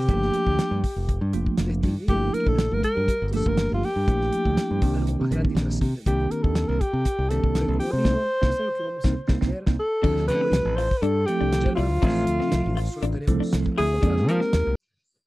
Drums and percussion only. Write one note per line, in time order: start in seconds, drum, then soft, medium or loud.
0.09 kick medium
0.09 closed hi-hat medium
0.22 snare soft
0.34 closed hi-hat medium
0.47 kick medium
0.59 snare loud
0.59 closed hi-hat medium
0.84 kick medium
0.84 open hi-hat medium
1.09 kick medium
1.09 closed hi-hat medium
1.33 closed hi-hat medium
1.46 kick medium
1.58 snare medium
1.58 closed hi-hat medium
1.83 kick medium
1.83 open hi-hat medium
2.08 kick medium
2.08 closed hi-hat medium
2.34 closed hi-hat medium
2.47 kick medium
2.58 snare loud
2.58 closed hi-hat medium
2.83 kick medium
2.83 closed hi-hat medium
3.08 kick medium
3.08 closed hi-hat medium
3.33 closed hi-hat medium
3.46 kick medium
3.57 snare loud
3.57 closed hi-hat medium
3.83 open hi-hat medium
4.08 kick medium
4.08 closed hi-hat medium
4.21 snare soft
4.33 closed hi-hat medium
4.45 kick medium
4.57 snare loud
4.57 closed hi-hat medium
4.82 kick medium
4.82 open hi-hat medium
5.07 closed hi-hat medium
5.32 closed hi-hat medium
5.45 kick medium
5.57 snare loud
5.57 closed hi-hat medium
5.81 kick medium
5.81 open hi-hat medium
6.06 kick medium
6.06 closed hi-hat medium
6.31 closed hi-hat medium
6.44 kick medium
6.55 snare loud
6.55 closed hi-hat medium
6.81 kick medium
6.81 closed hi-hat soft
7.05 kick medium
7.05 closed hi-hat medium
7.31 snare soft
7.31 closed hi-hat medium
7.44 kick medium
7.55 snare medium
7.55 closed hi-hat medium
7.80 open hi-hat medium
8.05 kick medium
8.05 snare medium
8.42 kick medium
8.42 snare medium
9.04 kick medium
9.04 snare medium
9.28 kick medium
9.28 snare medium
9.42 kick medium
9.42 snare medium
9.66 kick medium
9.66 snare medium
10.04 kick medium
10.04 crash medium
10.17 snare soft
10.28 closed hi-hat medium
10.53 snare loud
10.53 closed hi-hat medium
10.78 snare soft
10.78 open hi-hat medium
10.91 kick medium
11.03 closed hi-hat medium
11.28 closed hi-hat medium
11.53 snare medium
11.53 closed hi-hat medium
11.66 kick medium
11.77 open hi-hat medium
12.02 kick medium
12.02 closed hi-hat medium
12.27 closed hi-hat medium
12.41 snare soft
12.52 snare loud
12.52 closed hi-hat medium
12.77 open hi-hat medium
13.03 closed hi-hat medium
13.27 kick medium
13.27 closed hi-hat medium
13.53 snare loud
13.53 closed hi-hat medium
13.66 kick medium
13.78 open hi-hat medium
14.03 kick loud
14.03 closed hi-hat medium
14.17 snare soft
14.29 closed hi-hat medium
14.41 snare soft
14.53 snare loud
14.53 closed hi-hat medium